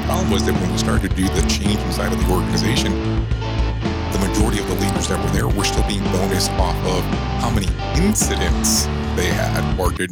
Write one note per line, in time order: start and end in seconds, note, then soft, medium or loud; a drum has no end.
0.00 0.26 D1 loud
0.00 0.52 D2 loud
0.00 0.54 A2 loud
0.00 0.44 D3 loud
0.00 0.42 A3 loud
0.05 0.39 F#4 loud
0.28 0.54 D1 loud
0.28 ride medium
0.40 0.57 A3 medium
0.40 0.56 F#4 medium
0.45 0.55 D3 medium
0.53 0.96 D2 medium
0.53 0.96 A2 medium
0.53 0.71 D3 loud
0.53 snare loud
0.53 ride loud
0.57 0.81 A1 medium
0.57 0.69 A3 loud
0.57 0.66 F#4 loud
0.68 0.95 A3 medium
0.68 0.95 F#4 medium
0.72 0.95 D3 medium
0.83 1.09 D1 loud
0.83 ride medium
0.96 muted overdriven electric guitar stroke medium
0.96 kick medium
1.11 1.35 D1 medium
1.11 kick loud
1.11 ride loud
1.23 1.38 A3 medium
1.23 1.39 F#4 medium
1.27 1.36 D3 medium
1.36 1.63 D1 loud
1.36 1.52 A2 medium
1.36 1.52 D3 medium
1.36 1.52 A3 medium
1.36 1.51 F#4 medium
1.36 kick medium
1.36 ride medium
1.52 muted overdriven electric guitar stroke medium
1.65 2.15 B1 medium
1.65 2.19 D2 medium
1.65 1.92 A2 loud
1.65 1.93 D3 loud
1.65 1.95 A3 medium
1.65 1.97 F#4 loud
1.65 snare loud
1.65 ride loud
1.93 2.19 A2 medium
1.93 2.10 D3 medium
1.93 2.07 A3 medium
1.93 ride medium
1.98 2.05 F#4 medium
2.06 2.20 A3 medium
2.06 2.19 F#4 medium
2.11 2.21 D3 medium
2.20 2.45 A1 loud
2.20 2.72 A2 loud
2.20 2.73 E3 loud
2.20 2.62 A3 loud
2.20 2.60 C#4 loud
2.20 2.60 E4 loud
2.20 2.57 A4 loud
2.20 kick loud
2.20 ride loud
2.48 2.73 A1 medium
2.48 ride medium
2.59 2.75 C#4 medium
2.59 2.76 E4 medium
2.59 2.76 A4 medium
2.63 2.74 A3 medium
2.73 3.00 C#2 loud
2.73 3.16 A2 loud
2.73 3.17 E3 loud
2.73 2.91 A3 loud
2.73 2.89 C#4 loud
2.77 2.88 E4 loud
2.77 2.87 A4 loud
2.77 snare loud
2.77 ride loud
2.88 3.14 C#4 medium
2.88 3.14 E4 medium
2.88 3.14 A4 medium
2.92 3.15 A3 medium
3.03 3.28 A1 medium
3.03 ride medium
3.15 muted overdriven electric guitar stroke soft
3.15 kick medium
3.31 3.79 A1 medium
3.31 kick loud
3.31 ride loud
3.42 3.56 C#4 medium
3.42 3.56 E4 medium
3.42 3.58 A4 medium
3.47 3.54 A3 medium
3.55 3.69 A3 medium
3.55 3.68 C#4 medium
3.55 3.68 E4 medium
3.55 kick medium
3.55 ride medium
3.59 3.68 A4 medium
3.69 muted overdriven electric guitar stroke medium
3.81 4.37 A2 medium
3.81 4.38 E3 medium
3.81 4.07 A3 loud
3.81 4.09 C#4 medium
3.81 4.11 E4 loud
3.81 ride loud
3.85 4.10 E1 medium
3.85 4.13 A4 loud
3.85 snare loud
4.08 4.27 A3 medium
4.08 4.26 C#4 medium
4.08 4.24 E4 medium
4.13 4.41 A1 medium
4.13 4.22 A4 medium
4.13 ride medium
4.24 4.39 C#4 medium
4.24 4.38 E4 medium
4.24 4.38 A4 medium
4.28 4.39 A3 medium
4.38 4.65 G1 loud
4.38 4.90 G2 loud
4.38 4.90 D3 medium
4.38 4.82 G3 loud
4.38 4.81 B3 loud
4.38 kick loud
4.38 crash loud
4.42 4.80 D4 loud
4.42 4.78 G4 loud
4.68 4.92 G1 medium
4.68 ride medium
4.79 4.92 G3 medium
4.79 4.93 B3 medium
4.79 4.95 D4 medium
4.79 4.95 G4 medium
4.91 5.34 G2 loud
4.91 5.35 D3 loud
4.91 5.08 G3 loud
4.91 5.06 B3 loud
4.95 5.20 D1 loud
4.95 5.05 D4 loud
4.95 5.02 G4 loud
4.95 snare loud
4.95 ride loud
5.03 5.32 B3 medium
5.03 5.32 D4 medium
5.03 5.31 G4 medium
5.09 5.32 G3 medium
5.22 5.47 G1 medium
5.22 ride medium
5.33 muted overdriven electric guitar stroke soft
5.33 kick medium
5.50 5.74 G1 medium
5.50 kick loud
5.50 ride loud
5.59 5.73 G3 medium
5.59 5.74 B3 medium
5.59 5.76 D4 medium
5.59 5.77 G4 medium
5.74 6.01 G1 medium
5.74 5.88 G3 medium
5.74 5.88 B3 medium
5.74 5.89 D4 medium
5.74 kick medium
5.78 5.88 G4 medium
5.78 ride medium
5.89 muted overdriven electric guitar stroke medium
6.01 6.55 G2 medium
6.01 6.56 D3 medium
6.01 6.28 G3 medium
6.01 6.30 B3 medium
6.01 6.33 D4 loud
6.05 6.53 G1 medium
6.05 6.33 G4 loud
6.05 snare loud
6.05 ride loud
6.30 6.47 G3 medium
6.30 6.45 B3 medium
6.30 ride medium
6.34 6.45 D4 medium
6.34 6.42 G4 loud
6.43 6.58 B3 medium
6.43 6.60 D4 medium
6.43 6.60 G4 medium
6.48 6.58 G3 medium
6.56 6.83 G1 loud
6.56 7.09 G2 loud
6.56 7.10 D3 medium
6.56 7.00 G3 loud
6.56 6.98 B3 loud
6.56 6.97 D4 loud
6.56 kick loud
6.56 ride loud
6.61 6.95 G4 loud
6.85 7.10 G1 loud
6.85 ride medium
6.96 7.12 B3 medium
6.96 7.13 D4 medium
6.96 7.14 G4 medium
7.01 7.12 G3 medium
7.10 7.38 B1 loud
7.10 7.53 G2 medium
7.10 7.53 D3 loud
7.10 7.28 G3 loud
7.10 7.26 B3 loud
7.10 7.25 D4 loud
7.10 snare loud
7.10 ride loud
7.15 7.23 G4 loud
7.24 7.52 B3 medium
7.24 7.51 D4 medium
7.24 7.51 G4 medium
7.29 7.52 G3 medium
7.41 7.65 G1 medium
7.41 ride medium
7.52 muted overdriven electric guitar stroke soft
7.52 kick medium
7.68 8.16 G1 loud
7.68 kick loud
7.68 ride loud
7.79 7.94 B3 medium
7.79 7.96 D4 medium
7.79 7.98 G4 medium
7.85 7.92 G3 medium
7.93 8.10 G3 medium
7.93 8.09 B3 medium
7.93 8.08 D4 medium
7.93 kick medium
7.93 ride medium
7.99 8.09 G4 medium
8.09 muted overdriven electric guitar stroke soft
8.21 8.47 C#2 loud
8.21 8.47 G2 medium
8.21 8.47 D3 loud
8.21 8.48 G3 medium
8.21 8.49 B3 medium
8.21 8.49 D4 loud
8.21 snare loud
8.21 ride loud
8.25 8.49 G4 medium
8.48 8.73 D1 medium
8.48 8.74 D2 loud
8.48 8.75 A2 loud
8.48 8.64 D3 loud
8.48 8.63 A3 loud
8.48 kick loud
8.48 crash loud
8.53 8.60 F#4 loud
8.61 8.77 A3 medium
8.61 8.78 F#4 medium
8.65 8.76 D3 medium
8.75 9.01 D1 loud
8.75 9.27 D2 loud
8.75 9.27 A2 loud
8.75 9.19 D3 loud
8.75 9.16 A3 loud
8.79 9.14 F#4 loud
9.03 9.28 D1 medium
9.03 ride medium
9.16 9.30 A3 medium
9.16 9.30 F#4 medium
9.20 9.28 D3 medium
9.28 9.71 D2 medium
9.28 9.71 A2 medium
9.28 9.44 D3 loud
9.28 9.42 A3 loud
9.28 9.41 F#4 loud
9.28 snare loud
9.28 ride loud
9.32 9.56 A1 loud
9.42 9.69 D3 medium
9.42 9.70 A3 medium
9.42 9.70 F#4 medium
9.58 9.83 D1 loud
9.58 ride medium
9.71 muted overdriven electric guitar stroke soft
9.71 kick medium
9.85 9.97 D1 medium
9.85 kick medium
9.85 ride loud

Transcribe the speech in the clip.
problem was that when we started to do the change inside of the organization, the majority of the leaders that were there were still being bonused off of how many incidents they had or did